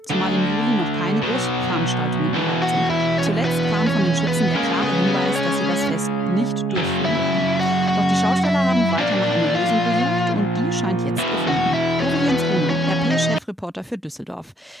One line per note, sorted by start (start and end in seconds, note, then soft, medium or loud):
0.10 1.20 D3 medium
0.10 1.21 A3 medium
0.10 1.21 D4 medium
1.22 2.31 B2 medium
1.22 2.32 F#3 medium
1.22 2.33 B3 medium
2.33 4.53 E2 medium
2.33 4.53 B2 medium
2.33 4.54 E3 loud
2.62 2.87 F#4 medium
2.62 2.89 F#5 loud
2.90 3.15 E4 medium
2.90 3.18 E5 loud
3.18 3.26 C#4 medium
3.18 3.25 C#5 loud
3.45 3.83 B3 medium
3.45 3.87 B4 loud
3.86 4.24 C#4 medium
3.86 4.27 C#5 loud
4.27 4.53 B3 medium
4.27 4.56 B4 medium
4.54 6.73 C#3 medium
4.54 6.74 G#3 medium
4.54 4.81 A#3 medium
4.54 6.75 C#4 loud
4.54 4.82 A#4 medium
4.83 5.34 B3 medium
4.83 5.39 B4 medium
5.36 5.88 C#4 medium
5.36 5.88 C#5 medium
6.76 8.94 F#2 medium
6.76 8.95 C#3 loud
6.76 8.96 F#3 loud
7.05 7.55 E4 medium
7.05 7.60 E5 loud
7.59 7.84 F#4 medium
7.59 7.87 F#5 loud
7.87 8.38 F#4 medium
7.87 8.44 F#5 loud
8.43 8.94 E4 medium
8.43 8.94 E5 medium
8.97 11.15 A#2 medium
8.97 11.16 F3 medium
8.97 11.16 A#3 loud
8.97 9.49 D4 medium
8.97 9.55 D5 loud
9.54 10.31 F4 medium
9.54 10.32 F5 medium
11.17 13.35 E2 medium
11.17 13.35 B2 medium
11.17 13.36 E3 loud
11.47 11.71 F#4 medium
11.47 11.72 F#5 medium
11.73 11.98 E4 medium
11.73 12.01 E5 medium
11.99 12.25 C#4 medium
11.99 12.28 C#5 medium
12.29 12.66 B3 medium
12.29 12.69 B4 loud
12.69 13.07 C#4 medium
12.69 13.07 C#5 medium
13.11 13.36 D#4 medium
13.11 13.38 D#5 loud